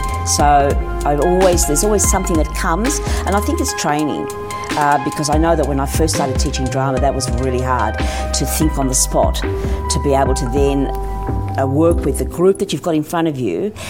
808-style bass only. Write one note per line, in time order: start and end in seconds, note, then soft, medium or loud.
0.00 0.10 F1 loud
0.09 0.38 F2 loud
0.39 0.61 F1 loud
0.60 0.70 F2 loud
0.70 1.49 G#1 loud
1.52 1.95 F1 loud
1.94 2.03 F2 loud
2.04 2.33 G#1 loud
2.35 3.04 G#1 loud
3.07 3.66 D#2 loud
5.33 5.92 C2 loud
5.94 6.16 G2 loud
6.15 6.27 G3 loud
6.25 6.35 G2 loud
6.35 6.68 C2 loud
6.66 6.95 C3 loud
6.97 7.19 C2 loud
7.17 7.27 C3 loud
7.28 7.97 D#2 loud
8.00 8.59 C2 loud
8.61 9.20 G1 loud
9.23 9.45 G1 loud
9.44 9.55 G2 loud
9.54 9.64 G1 loud
9.64 10.23 D2 loud
10.26 10.55 G1 loud
10.57 11.26 G1 loud
11.28 11.88 G2 loud
11.90 12.28 C2 loud